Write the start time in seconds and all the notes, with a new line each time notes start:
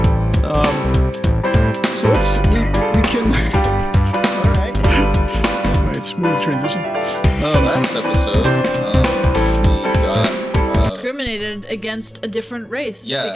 Already playing: A1 G3 C4 E4 A4
0.04 kick, closed hi-hat
0.34 kick, closed hi-hat
0.54 A1, closed hi-hat
0.64 C2 G3 C4 E4 A4, snare, clap, closed hi-hat
0.85 C2
0.94 kick, closed hi-hat
1.14 closed hi-hat
1.24 A1, kick, closed hi-hat
1.43 G3 C4 E4 C5
1.54 A2, kick, closed hi-hat
1.74 closed hi-hat
1.84 snare, clap, closed hi-hat
2.04 A2 G3 C4 E4 A4
2.14 G1 G3 D4 F4 B4, closed hi-hat
2.35 closed hi-hat
2.44 kick, closed hi-hat
2.74 G3 D4 F4 G#4, closed hi-hat
2.81 A4
2.94 G1, kick, closed hi-hat
3.04 A1, snare, clap, closed hi-hat
3.25 A1
3.34 closed hi-hat
3.53 G3 D4 F4 G4, kick, closed hi-hat
3.64 G1, closed hi-hat
3.94 G2, kick, closed hi-hat
4.13 G3 D4 F4 B4, closed hi-hat
4.24 snare, clap, closed hi-hat
4.44 G2, kick
4.54 kick, closed hi-hat
4.74 G#1, closed hi-hat
4.83 G1 G3 D4 F4 A4, kick, closed hi-hat
4.91 B4
5.14 kick, closed hi-hat
5.34 A1, closed hi-hat
5.44 G1 G3 D4 F4 B4, snare, clap, closed hi-hat
5.64 G1, snare
5.74 kick, closed hi-hat
5.94 closed hi-hat
6.23 G3 D4 F4 B4
6.34 B5
6.54 G5
6.64 F4 D5 F5
6.84 G4 E5
6.94 A4 D5 F5
7.14 B4 G5
7.24 C2, kick, closed hi-hat, crash
7.54 C3 E3 C4 D4 B4, kick, closed hi-hat
7.74 C3, closed hi-hat
7.84 snare, clap, closed hi-hat
8.03 E3 C4 D4 B4
8.14 C2, kick, closed hi-hat
8.34 C2, kick, closed hi-hat
8.44 C3 E3 C4 D4 C5, closed hi-hat
8.64 snare
8.74 C3, closed hi-hat
8.94 C3, kick, closed hi-hat
9.03 C2 E3 C4 D4 B4, snare, clap, closed hi-hat
9.24 C2, kick
9.34 A1 G3 C4 E4 A4, open hi-hat
9.55 closed hi-hat
9.64 kick, closed hi-hat
9.84 G3 C4 E4 A4
9.94 A2, kick, closed hi-hat
10.15 A2, closed hi-hat
10.24 snare, clap, closed hi-hat
10.54 A1 G3 C4 E4 A4, kick, closed hi-hat
10.75 A1, kick, closed hi-hat
10.85 A2, closed hi-hat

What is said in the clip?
Um so let's we we can All right. like my smooth transition. Um Last episode, um, we got uh, Discriminated against a different race Yeah.